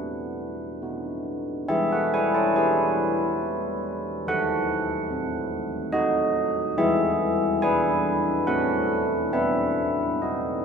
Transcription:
Already playing: E4 F#4 B4 F#5
0.82 B3 D#4 F#4
1.69 E3 G#4 E5
1.92 A4 F#5
2.14 B4 G#5
2.35 C#5 A5
2.55 E4 B4 G#5
4.27 D#3 A4 F#5
5.10 A3
5.92 F#4 D#5
6.78 E3 G#4 E5
7.62 B3 G#4 B4 G#5
8.47 A3 C#4 F#4 A4 F#5
9.32 B3 B4 E5
10.21 B3 F#4 D#5

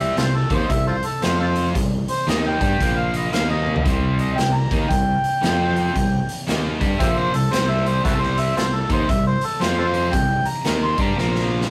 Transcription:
Already playing: C2 C3 G3 C4
0.00 E5
0.17 C2 C3 G3 F4 A4 C5, snare, closed hi-hat
0.35 A4
0.50 D#2 D#3 A#3 D#4, kick, closed hi-hat
0.54 C5
0.70 C2 C3 G3 E5, kick, closed hi-hat
0.87 F4 A4 C5
1.03 A4, closed hi-hat
1.22 F2 F3 C4 F4 C5, snare, closed hi-hat
1.39 F4 A4 C5
1.55 closed hi-hat
1.75 C2 C3 G3, kick, closed hi-hat
2.08 C5, closed hi-hat
2.27 D#2 D#3 A#3 D#4 D#5, snare, closed hi-hat
2.47 G5
2.60 G2 G3 D4 G4, kick, closed hi-hat
2.80 A#1 A#2 F3 A#3, kick, closed hi-hat
2.99 F5
3.14 D#5, closed hi-hat
3.32 D#2 D#3 A#3 D#4 F5, snare, closed hi-hat
3.50 D#5
3.66 high tom
3.76 floor tom
3.85 C2 C3 G3 C4, kick, closed hi-hat
4.19 D#5, closed hi-hat
4.37 C2 C3 G3 G5, snare, closed hi-hat
4.54 A#5
4.71 D#2 D#3 A#3 D#4, kick, closed hi-hat
4.90 C2 C3 G3 G5, kick, closed hi-hat
5.24 closed hi-hat
5.42 F2 F3 C4 F4, snare, closed hi-hat
5.76 closed hi-hat
5.95 C2 C3 G3, kick, closed hi-hat
6.29 closed hi-hat
6.47 D#2 D#3 A#3 D#4, snare, closed hi-hat
6.79 G2 G3 D4 G4, kick, closed hi-hat
6.99 A#1 A#2 F3 A#3 G4 C5 E5, kick, closed hi-hat
7.18 C5
7.32 C2 C3 G3 A4, closed hi-hat
7.51 C2 C3 G3 C4 C5, snare, closed hi-hat
7.70 E5
7.86 C5, closed hi-hat
8.04 C2 C3 G3 C4 E4 F#4 A4, kick, closed hi-hat
8.21 C5, snare
8.38 E5, closed hi-hat
8.56 C2 C3 G3 F4 A4 C5, snare, closed hi-hat
8.74 A4
8.89 D#2 D#3 A#3 D#4 C5, kick, closed hi-hat
9.09 C2 C3 G3 E5, kick, closed hi-hat
9.27 C5
9.41 A4, closed hi-hat
9.60 F2 F3 C4 F4 C5, snare, closed hi-hat
9.79 F4 A4 C5
9.94 closed hi-hat
10.13 C2 C3 G3 G5, kick, closed hi-hat
10.45 A#5, closed hi-hat
10.65 D#2 D#3 A#3 D#4, snare, closed hi-hat
10.83 C6
10.98 G2 G3 D4 G4 A#5, kick, closed hi-hat
11.17 A#1 A#2 F3 A#3, snare
11.35 snare
11.61 snare

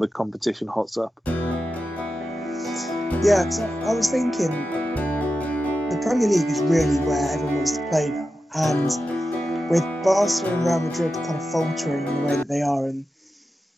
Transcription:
1.26 E2 B2 E3 G3 B3 E4
1.51 E3 G3 B3 E4
1.74 E3 G3 B3 E4
1.96 E3 G3 B3 E4
2.21 G3
2.42 E3
2.64 E3 G3 B3 E4
2.88 E3 G3 B3 E4
3.10 E2 B2 E3 G3 B3 E4
3.34 E3 G3 B3 E4
3.59 E3 G3 B3 E4
3.81 E3 G3 B3 E4
4.02 G3
4.25 E3
4.48 E3 G3 B3
4.53 B3 E4
4.72 E3 G3 B3 E4
4.96 D2 D3 A3 D4 F#4
5.18 A3 F#4
5.22 A3 D4
5.40 D3 A3 D4 F#4
5.64 A3 D4 F#4
5.88 A3
6.11 D3
6.34 D3 A3 D4 F#4
6.56 D3 A3 D4 F#4
6.79 D2 D3 A3 D4 F#4
7.02 A3 D4 F#4
7.24 D3 A3 D4 F#4
7.47 A3 D4 F#4
7.72 A3
7.96 D3
8.63 E2 B2 E3 G3 B3 G4
8.85 E3 G3 B3 G4
9.07 E3 G3 B3 G4
9.32 E3 G3 B3 G4
9.54 E3
9.75 E3 G3 B3 G4
10.01 G3
10.21 E3 G3 B3 G4
10.44 E2 B2 E3 G3 B3 G4
10.67 E3 G3 B3 G4
10.90 E3 G3 B3 G4
11.14 E3 G3 B3 G4
11.36 E3
11.59 E3 G3 B3 G4
11.83 G3
12.06 E3 G3 B3 G4
12.28 D3 A3 D4 F#4

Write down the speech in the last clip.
the competition hots up. Yeah, because I, I was thinking the Premier League is really where everyone wants to play now. And with Barca and Real Madrid kind of faltering in the way that they are, and